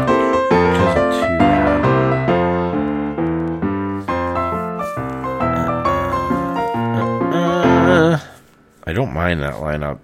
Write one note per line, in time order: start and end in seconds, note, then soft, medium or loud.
0.07 0.31 A#3 medium
0.07 0.31 C4 medium
0.07 0.32 E4 medium
0.07 0.33 G4 medium
0.07 0.33 A4 medium
0.07 0.30 C5 loud
0.33 0.48 C5 loud
0.51 0.88 F2 loud
0.51 0.89 F3 medium
0.51 0.65 A4 loud
0.65 0.78 A#4 medium
0.79 0.87 C5 loud
0.87 0.95 E5 medium
0.96 1.20 A3 medium
0.96 1.20 C4 medium
0.96 1.20 F4 medium
0.96 1.19 D5 loud
1.22 1.37 E5 loud
1.40 1.77 G1 medium
1.40 1.78 G2 medium
1.40 1.64 G3 medium
1.40 1.65 B3 medium
1.40 1.65 F4 medium
1.40 1.53 F5 loud
1.53 1.67 E5 medium
1.67 1.82 D5 medium
1.83 2.21 C2 medium
1.83 2.21 C3 medium
1.83 2.08 G3 medium
1.83 2.08 A#3 medium
1.83 2.09 E4 medium
1.83 2.10 G4 medium
1.83 2.07 C5 medium
2.11 2.26 E5 medium
2.28 2.66 F2 medium
2.28 2.66 F3 medium
2.28 3.86 A4 medium
2.28 3.86 C5 medium
2.28 3.65 F5 medium
2.73 3.07 D2 medium
2.73 3.06 D3 medium
3.18 3.51 E2 medium
3.18 3.51 E3 medium
3.62 3.96 G2 medium
3.62 3.96 G3 medium
4.08 4.46 F2 medium
4.08 4.34 C5 medium
4.08 4.31 C6 medium
4.35 4.77 E5 medium
4.35 4.77 C6 medium
4.35 4.73 E6 medium
4.52 4.76 F3 soft
4.52 4.77 A3 soft
4.52 4.77 F4 soft
4.79 5.21 D5 medium
4.79 5.17 D6 medium
4.97 5.34 C2 medium
5.24 5.41 C5 medium
5.24 5.39 C6 medium
5.40 5.77 E1 medium
5.40 5.76 E2 medium
5.40 5.67 E5 medium
5.40 5.64 E6 loud
5.68 5.85 D5 medium
5.68 5.83 D6 medium
5.85 6.23 F2 medium
5.85 6.11 C#5 medium
5.85 6.08 C#6 loud
6.13 6.55 C5 medium
6.13 6.51 C6 medium
6.30 6.55 F3 soft
6.30 6.55 C#4 soft
6.30 6.55 F4 medium
6.56 6.99 A#4 medium
6.56 6.99 F5 medium
6.56 6.95 A#5 medium
6.74 7.13 A#2 medium
7.01 7.44 C5 medium
7.01 7.40 C6 medium
7.20 7.45 F3 soft
7.20 7.45 C#4 medium
7.20 7.45 F4 medium
7.47 7.64 C#5 medium
7.47 7.62 C#6 medium
7.63 7.92 F2 loud
7.63 7.92 C3 medium
7.63 7.92 A3 medium
7.63 7.93 C4 medium
7.63 7.93 F4 medium
7.63 7.93 A4 medium
7.63 7.93 A5 medium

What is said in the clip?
which isn't too bad. Uh, uh, uh, uh. I don't mind that lineup.